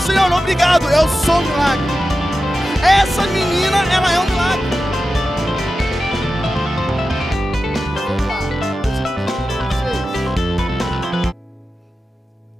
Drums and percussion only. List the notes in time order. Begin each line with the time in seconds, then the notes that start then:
0.16 snare, closed hi-hat
0.37 closed hi-hat
0.58 closed hi-hat
0.80 snare, closed hi-hat
0.91 high tom
1.02 kick
1.12 floor tom
1.23 kick, closed hi-hat, crash
1.45 closed hi-hat
1.67 snare, closed hi-hat
1.89 closed hi-hat
2.10 kick, closed hi-hat
2.32 closed hi-hat
2.54 closed hi-hat
2.76 kick, closed hi-hat
2.98 kick, closed hi-hat
3.20 snare, closed hi-hat
3.41 closed hi-hat
3.63 closed hi-hat
3.85 closed hi-hat
4.07 closed hi-hat
4.28 kick, closed hi-hat
4.50 closed hi-hat
4.72 snare, closed hi-hat
4.93 closed hi-hat
5.15 kick, closed hi-hat
5.37 snare, closed hi-hat
5.58 closed hi-hat
5.80 kick, snare
5.91 snare
6.13 snare
6.24 high tom
6.46 mid tom
6.57 mid tom
6.78 mid tom
6.89 mid tom
7.11 floor tom
7.21 floor tom
7.32 kick, closed hi-hat
7.54 kick, closed hi-hat
7.75 snare, closed hi-hat
7.97 closed hi-hat
8.19 kick, closed hi-hat
8.41 closed hi-hat
8.63 closed hi-hat
8.84 kick, closed hi-hat
9.06 closed hi-hat
9.28 snare, closed hi-hat
9.50 closed hi-hat
9.71 kick, snare, closed hi-hat
9.93 snare, closed hi-hat
10.15 closed hi-hat
10.37 kick, closed hi-hat
10.58 kick, closed hi-hat
10.80 snare, closed hi-hat
11.02 closed hi-hat
11.24 kick, closed hi-hat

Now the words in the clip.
Senhor, obrigado, eu sou um milagre. Essa menina, ela é um milagre. Mas vamos lá, versículo de número 26.